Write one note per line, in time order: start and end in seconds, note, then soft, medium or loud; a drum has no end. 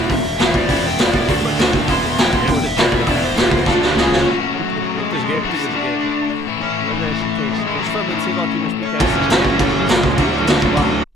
0.10 0.23 E1 loud
0.10 0.24 E3 medium
0.10 0.24 B3 medium
0.10 0.54 E5 loud
0.10 kick medium
0.10 open hi-hat medium
0.25 0.38 E1 medium
0.39 0.53 E1 loud
0.39 0.69 E3 medium
0.39 0.69 B3 medium
0.39 0.69 E4 loud
0.39 snare loud
0.39 open hi-hat medium
0.54 0.67 E1 medium
0.54 0.84 D5 loud
0.54 kick medium
0.69 0.82 E1 loud
0.69 0.98 E3 loud
0.69 0.99 B3 medium
0.69 0.99 E4 loud
0.69 kick medium
0.69 open hi-hat medium
0.84 0.97 E1 medium
0.84 1.00 G5 loud
0.98 1.12 E1 medium
0.98 1.28 E3 medium
0.98 1.29 B3 loud
0.98 1.29 E4 loud
0.98 1.14 D5 medium
0.98 snare loud
0.98 open hi-hat medium
1.13 1.27 E1 loud
1.13 1.29 D5 medium
1.13 kick medium
1.28 1.42 D2 medium
1.28 1.57 D3 loud
1.28 1.58 A3 medium
1.28 1.58 D4 loud
1.28 kick medium
1.28 open hi-hat medium
1.44 1.57 D2 medium
1.58 1.72 D2 medium
1.58 1.87 D3 loud
1.58 1.88 A3 loud
1.58 1.88 D4 loud
1.58 snare loud
1.58 open hi-hat medium
1.73 1.87 D#2 medium
1.73 kick medium
1.88 2.01 E1 loud
1.88 2.17 E3 loud
1.88 2.17 B3 loud
1.88 2.18 E4 loud
1.88 2.18 C6 loud
1.88 kick medium
1.88 open hi-hat medium
2.03 2.16 E1 loud
2.18 2.31 E1 medium
2.18 2.46 E3 loud
2.18 2.47 B3 medium
2.18 2.47 E4 loud
2.18 2.34 G5 loud
2.18 snare loud
2.18 open hi-hat medium
2.33 2.46 E1 loud
2.33 2.49 C6 medium
2.33 kick loud
2.47 2.61 E1 medium
2.47 2.61 E3 medium
2.47 2.61 B3 loud
2.47 kick medium
2.47 open hi-hat medium
2.52 2.66 G5 medium
2.62 2.75 E1 medium
2.62 2.79 E5 medium
2.77 2.90 E1 medium
2.77 3.06 E3 loud
2.77 3.06 B3 loud
2.77 3.06 E4 loud
2.77 2.94 D5 loud
2.77 snare loud
2.77 open hi-hat medium
2.92 3.05 E1 medium
2.92 3.08 E5 loud
2.92 kick medium
3.07 3.20 E1 loud
3.07 3.35 E3 medium
3.07 3.36 B3 loud
3.07 3.36 E4 loud
3.07 3.22 D5 medium
3.07 kick medium
3.07 open hi-hat medium
3.22 3.35 E1 loud
3.22 3.38 C5 loud
3.37 3.50 E1 medium
3.37 3.66 E3 medium
3.37 3.66 B3 loud
3.37 3.66 E4 loud
3.37 3.51 G4 loud
3.37 snare loud
3.37 open hi-hat medium
3.51 3.64 C#2 medium
3.51 3.67 C5 medium
3.51 kick medium
3.66 3.79 D2 medium
3.66 3.96 D3 medium
3.66 3.96 A3 loud
3.66 3.96 D4 loud
3.66 3.82 A4 medium
3.66 kick loud
3.66 snare medium
3.81 3.94 D2 medium
3.81 3.98 G4 medium
3.81 snare medium
3.96 4.09 C#2 medium
3.96 4.25 C#3 loud
3.96 4.25 G#3 medium
3.96 4.25 C#4 loud
3.96 4.11 G#4 loud
3.96 snare medium
4.11 4.24 C#2 medium
4.11 snare loud
4.25 5.43 F#3 loud
4.25 5.44 A3 loud
4.25 4.56 C#4 medium
4.25 5.44 C#4 loud
4.25 5.44 F#4 medium
4.25 4.54 C#5 medium
4.54 4.83 F#3 medium
4.54 4.81 F#4 medium
4.83 4.99 F#3 medium
4.83 4.97 F#4 loud
4.98 5.14 G#3 medium
4.98 5.12 G#4 loud
5.12 5.22 A3 medium
5.12 5.21 A4 loud
5.21 5.43 G#3 medium
5.21 5.42 G#4 medium
5.42 6.47 D3 medium
5.42 5.52 F#3 medium
5.42 6.48 A3 loud
5.42 6.47 D4 loud
5.42 5.49 F#4 medium
5.42 6.48 F#4 loud
5.49 5.73 E3 medium
5.49 5.71 E4 loud
5.73 6.28 D4 medium
5.73 6.30 D5 medium
6.47 7.64 A2 loud
6.47 7.65 E3 loud
6.47 7.67 A3 loud
6.47 7.67 C#4 loud
6.47 7.66 E4 loud
6.61 6.89 C#4 medium
6.61 6.90 C#5 medium
6.91 7.20 E3 medium
6.91 7.21 E4 medium
7.22 7.50 E3 medium
7.22 7.52 E4 loud
7.51 7.59 A3 medium
7.51 7.58 A4 loud
7.58 7.80 G#3 medium
7.58 7.79 G#4 medium
7.66 8.83 A2 loud
7.66 8.84 E3 medium
7.66 9.00 A3 loud
7.66 8.84 C#4 loud
7.66 8.85 E4 loud
7.79 7.88 F#3 medium
7.79 7.88 F#4 loud
7.87 8.09 E3 medium
7.87 8.08 E4 loud
8.09 8.65 C#4 loud
8.09 8.66 C#5 medium
8.83 8.99 C#4 medium
8.83 8.99 C#5 loud
8.98 9.12 F#1 loud
8.98 10.17 F#2 medium
8.98 10.16 C#3 medium
8.98 10.17 F#3 loud
8.98 10.18 A3 medium
8.98 9.14 A3 medium
8.98 10.18 C#4 loud
8.98 9.14 A4 loud
8.98 kick loud
8.98 crash medium
9.02 10.18 F#4 medium
9.13 9.26 F#1 medium
9.13 9.56 C#4 loud
9.13 9.59 C#5 loud
9.29 9.41 F#1 medium
9.29 snare loud
9.29 crash medium
9.45 9.56 F#1 medium
9.45 kick medium
9.58 9.71 F#1 loud
9.58 9.87 A3 medium
9.58 9.87 A4 loud
9.58 kick loud
9.58 crash medium
9.74 9.86 F#1 medium
9.88 10.01 F#1 medium
9.88 10.17 G#3 medium
9.88 10.15 G#4 loud
9.88 snare loud
9.88 crash medium
10.03 10.15 C#2 loud
10.03 kick medium
10.17 10.30 D2 loud
10.17 11.04 D3 medium
10.17 11.04 F#3 medium
10.17 10.32 F#3 medium
10.17 11.04 A3 loud
10.17 11.04 D4 loud
10.17 10.31 F#4 loud
10.17 11.04 F#4 loud
10.17 kick loud
10.17 crash medium
10.32 10.45 D2 medium
10.32 10.41 F#3 medium
10.32 10.38 F#4 loud
10.47 10.60 D2 medium
10.47 10.62 E3 medium
10.47 10.62 E4 loud
10.47 snare loud
10.47 crash medium
10.61 10.74 D2 loud
10.61 11.04 F#3 medium
10.61 11.04 F#4 loud
10.61 kick medium
10.77 10.89 D2 medium
10.77 kick medium
10.77 crash medium
10.92 11.04 D2 medium